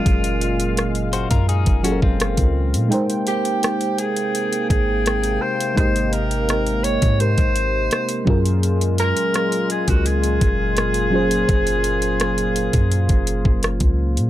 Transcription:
Already playing: A#2 F#3 G#3 C#4 F4 G#4 A#4 F5
0.06 F#1, kick, closed hi-hat
0.24 closed hi-hat
0.41 closed hi-hat
0.60 closed hi-hat
0.77 cross-stick, closed hi-hat
0.95 closed hi-hat
1.13 F#4 C5, closed hi-hat
1.31 F#2 F4 A#4, kick, closed hi-hat
1.49 D#4 G#4, closed hi-hat
1.66 F#1, kick, closed hi-hat
1.83 F#3 C#4 F4 F#4 G#4 A4, closed hi-hat
1.92 A#4
2.02 F#1 C4 F4, kick
2.20 cross-stick, closed hi-hat
2.37 C#2, kick, closed hi-hat
2.74 A#2, closed hi-hat
2.89 C3 G#3 A#3 D#4 G5, closed hi-hat
2.93 A#4 C5
3.10 closed hi-hat
3.27 G4, closed hi-hat
3.45 closed hi-hat
3.63 cross-stick, closed hi-hat
3.81 closed hi-hat
3.98 G#4, closed hi-hat
4.16 closed hi-hat
4.35 closed hi-hat
4.53 closed hi-hat
4.70 G#1 G#4, kick, closed hi-hat
5.06 cross-stick, closed hi-hat
5.24 closed hi-hat
5.41 C5
5.61 closed hi-hat
5.75 G#1 G#3 D#4 G4 A#4 C5, kick, closed hi-hat
5.80 D#5
5.96 closed hi-hat
6.13 A#4, closed hi-hat
6.31 closed hi-hat
6.49 cross-stick, closed hi-hat
6.67 closed hi-hat
6.84 C#5, closed hi-hat
7.02 G#2, kick, closed hi-hat
7.19 G#3 D#4 G4 A#4 C5, closed hi-hat
7.38 G#1, kick, closed hi-hat
7.56 closed hi-hat
7.91 cross-stick, closed hi-hat
8.09 closed hi-hat
8.25 F#2 A#2 F#3 G#3 C#4 F4 G#4, kick
8.30 A#4
8.46 closed hi-hat
8.63 closed hi-hat
8.81 closed hi-hat
8.98 A#4, closed hi-hat
9.17 closed hi-hat
9.34 cross-stick, closed hi-hat
9.52 closed hi-hat
9.70 G#4, closed hi-hat
9.88 C#2 F#4, kick, closed hi-hat
10.06 G#4, closed hi-hat
10.23 closed hi-hat
10.41 F#1, kick, closed hi-hat
10.77 cross-stick, closed hi-hat
10.94 closed hi-hat
11.10 F#3 A#3 C#4 F4 G#4
11.15 C5
11.31 closed hi-hat
11.49 F#1, kick, closed hi-hat
11.67 closed hi-hat
11.84 closed hi-hat
12.02 closed hi-hat
12.20 cross-stick, closed hi-hat
12.38 closed hi-hat
12.56 closed hi-hat
12.73 F#2, kick, closed hi-hat
12.92 closed hi-hat
13.09 F#1, kick, closed hi-hat
13.27 closed hi-hat
13.45 F#1, kick
13.63 cross-stick, closed hi-hat
13.80 C#2, kick, closed hi-hat
14.17 A#2, closed hi-hat

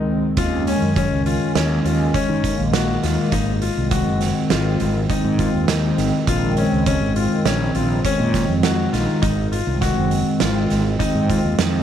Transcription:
Already playing: C#2 D#3 G#3 C4 D#4
0.37 D#2 D#3 G#3 C#4 F4, kick, closed hi-hat
0.67 C#4, closed hi-hat
0.82 F#2
0.96 C#4, kick, closed hi-hat
1.11 C#2 D#3 G#3 C#4
1.26 F4, closed hi-hat
1.55 D#2 C#4, snare, closed hi-hat
1.70 D#3 G#3 C#4
1.85 D#2 F4, closed hi-hat
2.14 C#4, kick, closed hi-hat
2.29 D#3
2.44 D#3 G#3 A#3, kick, closed hi-hat
2.59 A#1
2.73 F#4, snare, closed hi-hat
3.03 D#2 D#3 G#3 A#3 F4, snare, closed hi-hat
3.32 G#1 D#4, kick, closed hi-hat
3.62 F4, closed hi-hat
3.77 C2 D#3 G#3 C4
3.91 F#4, kick, closed hi-hat
4.07 F#1
4.21 snare, closed hi-hat
4.36 D#3 G#3 C4
4.50 G#1 F4, snare, closed hi-hat
4.80 G#1, closed hi-hat
5.10 D#3 G#3 C4 D#4, kick, closed hi-hat
5.25 G#2
5.39 F4, kick, closed hi-hat
5.54 D#2
5.68 D#3 G#3 C4 D#4, snare, closed hi-hat
5.98 G#1, snare, closed hi-hat
6.27 A#1 D#3 G#3 C4 F4, kick, closed hi-hat
6.57 C#4, closed hi-hat
6.72 C#2
6.86 C#4, kick, closed hi-hat
7.01 G#1 D#3 G#3 C4
7.16 F4, closed hi-hat
7.45 A#1 C#4, snare, closed hi-hat
7.60 D#3 G#3 C4
7.75 A#1 F4, closed hi-hat
8.05 C#4, kick, closed hi-hat
8.20 A#2
8.33 D#3 G#3 C4, kick, snare, closed hi-hat
8.49 F2
8.63 F#4, snare, closed hi-hat
8.93 A#1 D#3 G#3 D#4 F4, snare, closed hi-hat
9.22 G#1 D#4, kick, closed hi-hat
9.52 F4, closed hi-hat
9.67 C2 D#3 G#3 C4
9.81 F#4, kick, snare, closed hi-hat
9.97 F#1
10.11 closed hi-hat
10.26 D#3 G#3 C4
10.40 G#1 F4, snare, closed hi-hat
10.70 G#1, snare, closed hi-hat
10.99 D#3 G#3 C4 D#4, kick, closed hi-hat
11.15 G#2
11.30 F4, kick, closed hi-hat
11.45 D#2
11.58 F2 D#3 G#3 C4 D#4, snare, closed hi-hat

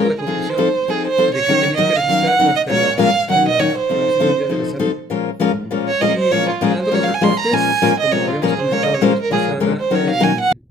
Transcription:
0.00 A#4
0.21 G#4
0.27 F3 C4 D#4 A4
0.50 C5
0.58 F3 C4 D#4 A4
0.88 F3 C4 D#4 G#4 A4
1.08 C5
1.18 F3 C4 D#4 A4
1.35 C#5
1.48 D#3 F#3 C#4 D#4 A#4
1.77 D#3 F#3 C#4 D#4 A#4 D#5
1.97 F5
2.08 D#3 F#3 C#4 D#4 A#4
2.27 F#5
2.39 D#3 F#3 C#4 D#4 A#4
2.56 D#5
2.69 A#2 F3 G#3 C#4 F4 A#4 C#5
2.98 A#2 F3 G#3 C#4 F4 A#4 F5
3.28 D#3 F#3 C#4 D#4 A#4 F#5
3.48 D#5
3.59 D#3 F#3 C#4 D#4 A#4 C#5
3.78 C5
3.89 F3 C4 D#4 A4
4.20 F3 C4 D#4 A4
4.49 F3 C4 D#4 A4
4.79 F3 C4 D#4 A4
5.10 A#2 F3 G#3 C#4 F4 A#4
5.40 A#2 F3 G#3 C#4 F4 A#4
5.71 A#2 F3 G#3 C#4 F4 A#4
5.88 C#5
6.01 A#2 F3 G#3 C#4 F4 A#4 D#5
6.19 C5
6.31 A#2 F3 G#3 C#4 F4 A#4 C#5
6.50 F4
6.61 A#2 F3 G#3 C#4 F4 G#4 A#4
6.81 C5
6.91 A#2 F3 G#3 C#4 F4 A#4 C#5
7.03 F5
7.14 G#5
7.21 A#2 F3 G#3 C#4 F4 A#4 C6
7.40 A#5
7.52 A#2 F3 G#3 C#4 F4 A#4 G#5
7.82 A#2 F3 G#3 C#4 F4 A#4
8.00 D#5
8.11 A#2 F3 G#3 C#4 F4 A#4 C#5
8.30 F4
8.42 A#2 F3 G#3 C#4 F4 G#4 A#4
8.60 C5
8.71 A#2 F3 G#3 C#4 F4 A#4 C#5
8.83 D#5
8.95 C#5
9.01 A#2 F3 G#3 C#4 F4 A#4 C5
9.21 A#4
9.31 A#2 F3 G#3 C#4 F4 G#4 A#4
9.60 A#2 F3 G#3 C#4 F4 A#4
9.80 C5
9.90 D#3 F#3 C#4 D#4 A#4
9.95 C#5
10.10 F5
10.19 D#3 F#3 C#4 D#4 A#4
10.24 G#5
10.41 F#5

